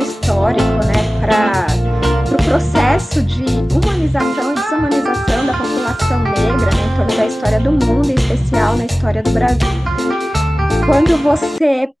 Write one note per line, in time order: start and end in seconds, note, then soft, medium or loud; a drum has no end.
0.00 0.10 A4 loud
0.08 muted clean electric guitar stroke soft
0.08 closed hi-hat soft
0.23 0.43 F1 loud
0.23 1.29 C3 medium
0.23 1.29 A3 medium
0.23 1.29 F4 medium
0.23 closed hi-hat loud
0.45 0.53 F2 medium
0.45 0.53 C3 medium
0.57 0.79 A1 medium
0.57 0.74 A3 medium
0.57 0.71 A3 medium
0.57 0.82 C4 medium
0.57 0.71 C4 medium
0.57 0.75 C4 medium
0.57 0.82 F4 medium
0.57 0.71 F4 medium
0.57 0.75 F4 medium
0.57 0.82 A4 loud
0.57 0.75 A4 medium
0.57 closed hi-hat medium
0.80 1.26 A1 medium
0.80 0.88 F2 medium
0.80 0.88 C3 medium
0.80 closed hi-hat soft
0.93 kick loud
0.93 snare loud
0.93 closed hi-hat medium
1.16 1.24 F2 medium
1.16 1.24 C3 medium
1.29 1.43 A3 medium
1.29 1.46 A3 medium
1.29 1.54 C4 medium
1.29 1.43 C4 medium
1.29 1.47 C4 medium
1.29 1.52 F4 medium
1.29 1.43 F4 medium
1.29 1.47 F4 medium
1.29 1.52 A4 medium
1.29 1.47 A4 loud
1.29 closed hi-hat medium
1.53 1.61 F2 medium
1.53 1.61 C3 medium
1.53 1.58 F4 soft
1.53 1.58 A4 soft
1.53 closed hi-hat medium
1.67 2.00 A#1 loud
1.67 2.73 D3 medium
1.67 2.73 A#3 medium
1.67 2.73 F4 medium
1.67 closed hi-hat medium
1.89 1.97 A#2 medium
1.89 1.97 F3 medium
2.02 2.24 C2 medium
2.02 2.16 A#3 medium
2.02 2.19 A#3 medium
2.02 2.26 D4 medium
2.02 2.16 D4 medium
2.02 2.19 D4 medium
2.02 2.27 F4 medium
2.02 2.16 F4 medium
2.02 2.20 F4 medium
2.02 2.27 A#4 medium
2.02 2.20 A#4 medium
2.02 closed hi-hat medium
2.25 2.33 A#2 medium
2.25 2.33 F3 medium
2.25 closed hi-hat soft
2.39 2.72 D2 loud
2.39 kick loud
2.39 snare medium
2.39 closed hi-hat medium
2.62 2.69 A#2 medium
2.62 2.69 F3 medium
2.74 2.96 G1 medium
2.74 2.88 A#3 medium
2.74 2.91 A#3 medium
2.74 2.99 D4 loud
2.74 2.88 D4 medium
2.74 2.92 D4 medium
2.74 2.99 F4 medium
2.74 2.88 F4 medium
2.74 2.92 F4 medium
2.74 2.99 A#4 loud
2.74 2.92 A#4 medium
2.74 closed hi-hat medium
2.97 3.05 A#2 medium
2.97 3.05 F3 medium
2.97 muted clean electric guitar stroke soft
2.97 closed hi-hat soft
3.11 3.32 F1 loud
3.11 closed hi-hat loud
3.34 3.41 F2 medium
3.34 3.42 C3 medium
3.46 3.68 A1 medium
3.46 3.60 A3 medium
3.46 3.71 C4 medium
3.46 3.60 C4 medium
3.46 3.71 F4 medium
3.46 3.60 F4 medium
3.46 3.71 A4 medium
3.46 closed hi-hat medium
3.70 4.15 C2 medium
3.70 3.78 F2 medium
3.70 3.77 C3 medium
3.70 closed hi-hat soft
3.82 kick loud
3.82 snare loud
3.82 closed hi-hat medium
4.06 4.14 F2 soft
4.06 4.14 C3 medium
4.19 4.33 A3 medium
4.19 4.44 C4 medium
4.19 4.33 C4 medium
4.19 4.41 F4 medium
4.19 4.33 F4 medium
4.19 4.56 F4 medium
4.19 4.41 A4 medium
4.19 open hi-hat medium
4.42 4.47 F4 soft
4.42 4.48 A4 soft
4.42 closed hi-hat medium
4.56 5.05 A4 loud
4.56 closed hi-hat medium
4.78 4.86 D2 medium
4.78 4.86 A2 medium
4.91 5.05 A3 medium
4.91 5.16 D4 medium
4.91 5.05 D4 medium
4.91 5.16 F4 medium
4.91 5.05 F4 medium
4.91 5.16 A4 loud
4.91 closed hi-hat medium
5.05 5.50 G4 loud
5.14 5.23 D2 medium
5.14 5.23 A2 medium
5.14 closed hi-hat soft
5.28 kick medium
5.28 snare medium
5.28 closed hi-hat medium
5.51 5.58 D2 medium
5.51 5.59 A2 medium
5.51 6.01 F4 medium
5.63 5.77 A3 medium
5.63 5.88 D4 loud
5.63 5.78 D4 medium
5.63 5.88 F4 medium
5.63 5.78 F4 medium
5.63 5.88 A4 loud
5.63 open hi-hat medium
5.87 5.95 D2 medium
5.87 5.95 A2 medium
5.87 closed hi-hat soft
5.99 6.21 F1 loud
5.99 6.23 A4 medium
5.99 closed hi-hat loud
6.24 6.31 F2 medium
6.24 6.31 C3 medium
6.24 6.47 G4 loud
6.35 6.57 A1 medium
6.35 6.49 A3 medium
6.35 6.60 C4 medium
6.35 6.50 C4 medium
6.35 6.61 F4 medium
6.35 6.50 F4 medium
6.35 6.61 A4 medium
6.35 closed hi-hat medium
6.50 6.67 F4 medium
6.58 7.05 F1 medium
6.58 6.67 F2 medium
6.58 6.67 C3 medium
6.58 closed hi-hat soft
6.68 6.73 D4 medium
6.68 closed hi-hat medium
6.72 7.78 C4 medium
6.72 kick loud
6.72 snare medium
6.96 7.03 F2 medium
6.96 7.03 C3 medium
7.08 7.22 A3 medium
7.08 7.33 C4 medium
7.08 7.22 C4 medium
7.08 7.30 F4 medium
7.08 7.22 F4 medium
7.08 7.31 A4 loud
7.08 snare medium
7.08 closed hi-hat medium
7.31 7.37 F4 soft
7.31 7.37 A4 soft
7.31 closed hi-hat medium
7.45 7.78 A#1 loud
7.45 closed hi-hat medium
7.68 7.76 A#2 medium
7.68 7.76 F3 medium
7.80 8.02 A#1 medium
7.80 7.94 A#3 medium
7.80 8.05 D4 medium
7.80 7.94 D4 medium
7.80 8.05 F4 medium
7.80 7.94 F4 medium
7.80 8.06 A#4 loud
7.80 closed hi-hat medium
8.03 8.12 A#2 medium
8.03 8.11 F3 medium
8.03 closed hi-hat soft
8.17 8.50 C2 medium
8.17 kick medium
8.17 snare medium
8.17 closed hi-hat medium
8.40 8.48 A#2 medium
8.40 8.48 F3 medium
8.53 8.74 G1 medium
8.53 8.66 A#3 medium
8.53 8.77 D4 medium
8.53 8.66 D4 medium
8.53 8.66 F4 medium
8.53 8.78 F4 medium
8.53 8.78 A#4 loud
8.53 open hi-hat medium
8.76 8.84 A#2 medium
8.76 8.84 F3 medium
8.76 closed hi-hat soft
8.89 9.11 F1 loud
8.89 closed hi-hat loud
9.12 9.20 F2 medium
9.12 9.20 C3 medium
9.25 9.46 A1 medium
9.25 9.39 A3 medium
9.25 9.50 C4 medium
9.25 9.39 C4 medium
9.25 9.50 F4 medium
9.25 9.39 F4 medium
9.25 9.50 A4 medium
9.25 closed hi-hat medium
9.48 9.94 C2 medium
9.48 9.56 F2 medium
9.48 9.56 C3 medium
9.48 closed hi-hat soft
9.60 9.69 G4 medium
9.60 kick loud
9.60 snare loud
9.60 closed hi-hat medium
9.85 9.93 F2 medium
9.85 9.93 C3 medium
9.85 10.10 F4 medium
9.97 10.11 A3 medium
9.97 10.22 C4 medium
9.97 10.11 C4 medium
9.97 10.19 F4 medium
9.97 10.11 F4 medium
9.97 10.19 A4 medium
9.97 closed hi-hat medium
10.10 10.34 G4 medium
10.20 10.26 F4 soft
10.20 10.26 A4 soft
10.20 closed hi-hat soft
10.34 10.67 D2 loud
10.34 10.57 A4 medium
10.34 closed hi-hat medium
10.57 10.65 D2 medium
10.57 10.65 A2 medium
10.57 10.82 G4 medium
10.70 10.91 A1 medium
10.70 10.83 A3 medium
10.70 10.94 D4 medium
10.70 10.84 D4 medium
10.70 10.95 F4 medium
10.70 10.84 F4 medium
10.70 10.95 A4 medium
10.70 closed hi-hat medium
10.83 11.51 F4 medium
10.92 11.01 D2 medium
10.92 11.01 A2 medium
10.92 closed hi-hat soft
11.06 kick medium
11.06 snare loud
11.06 closed hi-hat medium
11.30 11.37 D2 medium
11.30 11.37 A2 medium
11.42 11.56 A3 medium
11.42 11.58 D4 medium
11.42 11.56 D4 medium
11.42 11.58 F4 medium
11.42 11.56 F4 medium
11.42 11.58 A4 loud
11.42 open hi-hat medium